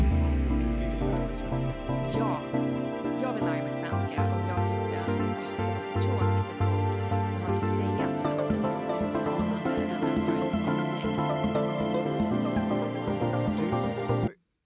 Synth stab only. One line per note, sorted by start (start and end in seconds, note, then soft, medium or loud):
0.11 0.47 C3 medium
0.11 0.47 A#3 medium
0.11 0.47 D4 medium
0.11 0.47 E4 medium
0.50 0.98 C3 medium
0.50 0.98 A#3 medium
0.50 0.98 D4 medium
0.50 0.98 E4 medium
1.01 1.11 C3 medium
1.01 1.11 A#3 medium
1.01 1.11 D4 medium
1.01 1.11 G4 medium
1.12 1.26 C3 medium
1.12 1.26 A#3 medium
1.12 1.26 D4 medium
1.12 1.26 E4 medium
1.51 1.71 C3 medium
1.51 1.71 A#3 medium
1.51 1.71 D4 medium
1.51 1.71 E4 medium
1.88 2.11 C3 medium
1.88 2.11 A#3 medium
1.88 2.12 D4 medium
1.88 2.12 E4 medium
2.14 2.34 C3 loud
2.14 2.34 A#3 medium
2.14 2.35 D4 medium
2.14 2.35 E4 loud
2.53 3.01 C3 medium
2.53 3.01 A#3 medium
2.53 3.01 D4 medium
2.53 3.01 E4 medium
3.04 3.38 C3 medium
3.04 3.39 A#3 medium
3.04 3.39 D4 medium
3.04 3.39 E4 medium
3.41 3.89 C3 medium
3.41 3.89 A#3 medium
3.41 3.90 D4 medium
3.41 3.90 E4 medium
3.92 4.05 G2 medium
3.92 4.06 A#3 medium
3.92 4.06 F4 medium
3.92 4.06 G4 medium
4.17 4.53 G2 medium
4.17 4.54 A#3 medium
4.17 4.54 F4 medium
4.17 4.54 A4 medium
4.56 5.04 G2 medium
4.56 5.04 A#3 medium
4.56 5.05 F4 medium
4.56 5.05 A4 medium
5.07 5.17 G2 medium
5.07 5.18 A#3 medium
5.07 5.18 F4 medium
5.07 5.18 A#4 medium
5.19 5.33 G2 medium
5.19 5.33 A#3 medium
5.19 5.33 F4 medium
5.19 5.33 A4 medium
5.58 5.78 G2 medium
5.58 5.78 A#3 medium
5.58 5.78 F4 medium
5.58 5.78 A4 medium
5.95 6.18 G2 medium
5.95 6.18 A#3 medium
5.95 6.18 F4 medium
5.95 6.19 A4 medium
6.21 6.41 G2 loud
6.21 6.41 A#3 medium
6.21 6.41 F4 medium
6.21 6.41 A4 loud
6.60 7.08 G2 medium
6.60 7.08 A#3 medium
6.60 7.08 F4 medium
6.60 7.08 A4 medium
7.11 7.45 G2 medium
7.11 7.45 A#3 medium
7.11 7.46 F4 medium
7.11 7.46 A4 medium
7.48 7.59 G2 medium
7.48 7.59 A#3 medium
7.48 7.59 F4 medium
7.48 7.59 G4 medium
7.62 7.96 G2 medium
7.62 7.96 A#3 medium
7.62 7.96 F4 medium
7.62 7.97 A4 loud
7.99 8.22 D3 medium
7.99 8.22 C4 medium
7.99 8.22 E4 medium
7.99 8.22 F4 medium
7.99 8.22 A4 medium
8.24 8.60 D3 medium
8.24 8.60 C4 medium
8.24 8.61 E4 medium
8.24 8.61 F4 medium
8.24 8.61 A4 medium
8.63 9.11 D3 medium
8.63 9.11 C4 medium
8.63 9.11 E4 medium
8.63 9.12 F4 medium
8.63 9.12 A4 medium
9.14 9.24 D3 medium
9.14 9.24 C4 medium
9.14 9.24 E4 medium
9.14 9.25 F4 medium
9.14 9.25 C5 medium
9.26 9.39 D3 medium
9.26 9.39 C4 medium
9.26 9.40 E4 medium
9.26 9.40 F4 medium
9.26 9.40 A4 loud
9.65 9.84 D3 medium
9.65 9.84 C4 medium
9.65 9.85 E4 medium
9.65 9.85 F4 medium
9.65 9.85 A4 medium
10.02 10.25 D3 medium
10.02 10.25 C4 medium
10.02 10.25 E4 medium
10.02 10.25 F4 medium
10.02 10.25 A4 medium
10.27 10.48 D3 medium
10.27 10.48 C4 medium
10.27 10.48 E4 medium
10.27 10.48 F4 medium
10.27 10.48 A4 loud
10.67 11.15 D3 medium
10.67 11.15 C4 medium
10.67 11.15 E4 medium
10.67 11.15 F4 medium
10.67 11.15 A4 medium
11.18 11.52 D3 medium
11.18 11.52 C4 medium
11.18 11.52 E4 medium
11.18 11.52 F4 medium
11.18 11.53 A4 medium
11.54 12.03 D3 medium
11.54 12.03 C4 medium
11.54 12.03 E4 medium
11.54 12.03 F4 medium
11.54 12.03 A4 medium
12.05 12.19 D3 medium
12.05 12.19 C4 medium
12.05 12.19 E4 medium
12.05 12.19 F4 medium
12.05 12.19 G4 medium
12.31 12.67 A#2 medium
12.31 12.67 C4 medium
12.31 12.67 D4 medium
12.31 12.68 G4 medium
12.70 13.18 A#2 medium
12.70 13.18 C4 medium
12.70 13.18 D4 medium
12.70 13.18 G4 medium
13.21 13.31 A#2 medium
13.21 13.31 C4 medium
13.21 13.31 D4 medium
13.21 13.31 A#4 medium
13.33 13.46 A#2 medium
13.33 13.46 C4 medium
13.33 13.46 D4 medium
13.33 13.47 G4 medium
13.72 13.91 A#2 medium
13.72 13.91 C4 medium
13.72 13.91 D4 medium
13.72 13.92 G4 medium
14.09 14.28 A#2 medium
14.09 14.28 C4 medium
14.09 14.28 D4 medium
14.09 14.28 G4 medium